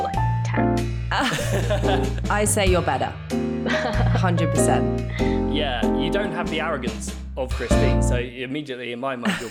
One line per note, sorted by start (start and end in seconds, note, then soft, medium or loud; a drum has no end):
0.00 0.14 G5 medium
0.14 1.16 A#1 medium
0.14 0.75 A5 medium
0.14 ride medium
0.57 0.75 A3 medium
0.57 0.75 C4 medium
0.57 0.75 D4 medium
0.57 0.75 F4 medium
0.77 hi-hat pedal medium
0.77 ride medium
1.20 muted upright bass stroke soft
1.40 2.42 A#1 medium
1.61 snare soft
1.83 2.02 G#3 medium
1.83 2.01 C4 medium
1.83 2.02 D4 medium
1.83 2.02 G4 medium
1.83 snare medium
2.03 snare medium
2.03 hi-hat pedal medium
2.24 snare medium
2.46 muted upright bass stroke soft
2.46 floor tom medium
2.66 3.89 D#2 medium
2.66 kick medium
2.66 crash medium
3.30 3.69 A#3 soft
3.30 3.69 C4 soft
3.30 3.69 F4 soft
3.30 3.69 G4 medium
3.30 hi-hat pedal medium
3.30 ride medium
3.73 4.32 D#5 medium
3.73 ride soft
3.93 5.15 A#1 medium
3.93 ride medium
4.37 4.56 C#5 medium
4.55 4.95 A#3 medium
4.55 4.95 C4 soft
4.55 4.95 F4 medium
4.55 4.95 G4 medium
4.55 5.16 D#5 medium
4.55 hi-hat pedal soft
4.55 ride medium
4.98 ride soft
5.19 6.21 F1 medium
5.19 5.58 A3 medium
5.19 5.58 C4 soft
5.19 5.58 D#4 medium
5.19 5.58 G4 medium
5.19 ride medium
5.82 6.80 A3 medium
5.82 6.79 C4 medium
5.82 6.80 D#4 medium
5.82 6.80 G4 medium
5.82 hi-hat pedal medium
5.82 high tom soft
6.24 muted upright bass stroke soft
6.24 high tom medium
6.44 7.67 C2 medium
6.44 snare medium
6.87 snare medium
7.07 snare soft
7.07 hi-hat pedal medium
7.50 kick medium
7.50 crash medium
7.71 8.11 A#1 medium
7.71 8.10 A3 medium
7.71 8.10 C4 soft
7.71 8.10 D4 medium
7.71 8.10 F4 medium
7.71 8.11 D5 medium
7.71 kick medium
7.71 snare medium
7.71 crash medium